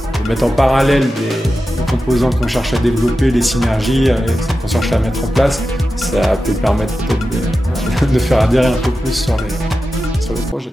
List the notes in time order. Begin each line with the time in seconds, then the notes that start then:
Already playing: E3 E4, riser
0.03 E1 E3 E4, closed hi-hat, cabasa
0.14 G#3 A4, kick, clap, closed hi-hat, cabasa
0.25 E1 E4, closed hi-hat, high woodblock
0.36 E1 E4, open hi-hat, cabasa
0.47 F1 E4, closed hi-hat, cabasa
0.58 E3 B4, kick, closed hi-hat, cabasa
0.69 E1 E3 E4, closed hi-hat
0.80 E1 E3 E4, open hi-hat, cabasa
0.90 E1 E3 D5, closed hi-hat, cabasa, high woodblock
1.01 snare
1.16 snare
1.30 snare
1.45 E3 B3 B4, kick, closed hi-hat, crash, sub drop, cabasa
1.56 E1 E3 E4, closed hi-hat, cabasa
1.67 E1 E3 E4, open hi-hat, cabasa
1.77 E1 E3 E4, closed hi-hat, cabasa
1.88 E3 A4, kick, clap, closed hi-hat, cabasa, high woodblock
1.99 E1 E4, closed hi-hat, cabasa
2.10 E1 F3 E4, open hi-hat, cabasa
2.21 F1 E3 E4, closed hi-hat, cabasa
2.32 G#3 G#4, kick, closed hi-hat, cabasa
2.43 E1 E4, closed hi-hat, cabasa, high woodblock
2.54 E1 E4, open hi-hat, cabasa
2.64 E1 E4, closed hi-hat, cabasa
2.75 E3 E4, kick, clap, closed hi-hat, cabasa
2.86 E1 E3 E4, closed hi-hat, cabasa
2.96 E1 E3 F4, open hi-hat, cabasa
3.08 E1 E3 E4, closed hi-hat, cabasa, high woodblock
3.19 E3 A4, kick, closed hi-hat, cabasa
3.30 E1 B3, closed hi-hat, cabasa
3.41 E1 F3 B3, open hi-hat, cabasa
3.51 E1 E3 B3, closed hi-hat, cabasa
3.62 G#3 G#4, kick, clap, closed hi-hat, cabasa, high woodblock
3.73 E1 B3, closed hi-hat, cabasa
3.84 E1 B3 E4, open hi-hat, cabasa
3.95 F1 B3, closed hi-hat, cabasa
4.05 E3 E4, kick, closed hi-hat, cabasa
4.16 E1 E3 B3, closed hi-hat, cabasa
4.28 E2 E3 B3, open hi-hat, cabasa, high woodblock
4.38 E1 E3 E4, closed hi-hat, cabasa
4.49 E3 B3, kick, clap, closed hi-hat, cabasa
4.60 E1 B3, closed hi-hat, cabasa
4.71 E2 F3 E4, open hi-hat, cabasa
4.82 E1 E3 B3, closed hi-hat, cabasa, high woodblock
4.92 G#3 G#4, kick, closed hi-hat, cabasa
5.04 E1 B3, closed hi-hat, cabasa
5.14 E1 B3 E4, open hi-hat, cabasa
5.25 E1 B3, closed hi-hat, cabasa
5.35 E3 E4, kick, clap, closed hi-hat, cabasa
5.47 E1 E3 B3, closed hi-hat, cabasa, high woodblock
5.57 E1 E3 B3, open hi-hat, cabasa
5.69 F1 E3 B3, closed hi-hat, cabasa
5.79 E3 E4, kick, closed hi-hat, cabasa
5.90 E1 B3, closed hi-hat, cabasa
6.01 E1 F3 B3, open hi-hat, cabasa, high woodblock
6.12 E1 E3 D4, closed hi-hat, cabasa
6.23 G#3 B3, kick, clap, closed hi-hat, cabasa
6.34 E1 B3, closed hi-hat, cabasa
6.45 E1 D4 E4, open hi-hat, cabasa
6.55 E1 B3, closed hi-hat, cabasa
6.66 E3 G#4, kick, closed hi-hat, cabasa, high woodblock
6.78 E1 E3 B3, closed hi-hat, cabasa
6.88 E1 E3 B3, open hi-hat, cabasa
6.99 E1 E3 B3, closed hi-hat, cabasa
7.10 E3 E4, kick, clap, closed hi-hat, cabasa
7.21 E1 B3, closed hi-hat, cabasa, high woodblock
7.32 E1 F3 B3, open hi-hat, cabasa
7.43 F1 E3 B3, closed hi-hat, cabasa
7.54 G#3 E4, kick, closed hi-hat, cabasa
7.64 E2 B3, closed hi-hat, cabasa
7.75 E1 G#3 B3, open hi-hat, cabasa
7.86 E1 F3 B3, closed hi-hat, cabasa, high woodblock
7.97 E3 B3, kick, clap, closed hi-hat, cabasa
8.08 B1 E3 B3, closed hi-hat, cabasa
8.18 B1 E3 C4, open hi-hat, cabasa
8.30 B1 D3 B3, closed hi-hat, cabasa
8.41 E3 D4 B4, kick, closed hi-hat, cabasa
8.51 E1 E4, closed hi-hat, cabasa
8.62 E1 F3 E4, open hi-hat, cabasa
8.73 E1 E3 E4, closed hi-hat, cabasa
8.84 G#3 A4, kick, clap, closed hi-hat, cabasa, high woodblock
8.95 E1 E4, closed hi-hat, cabasa
9.06 E1 E4, open hi-hat, cabasa
9.17 F1 E4, closed hi-hat, cabasa
9.28 E3 G#4, kick, closed hi-hat, cabasa
9.38 E1 E3 E4, closed hi-hat, cabasa, high woodblock
9.49 E1 E3 E4, open hi-hat, cabasa
9.60 E1 E3 E4, closed hi-hat, cabasa
9.71 E3 E4, kick, clap, closed hi-hat, cabasa
9.82 E1 E4, closed hi-hat, cabasa
9.92 E1 F3 F4, open hi-hat, cabasa
10.04 E1 E3 E4, closed hi-hat, cabasa, high woodblock
10.14 G#3 A4, kick, closed hi-hat, cabasa
10.25 E1 B3, closed hi-hat, cabasa
10.36 E1 B3 E4, open hi-hat, cabasa
10.47 E1 B3, closed hi-hat, cabasa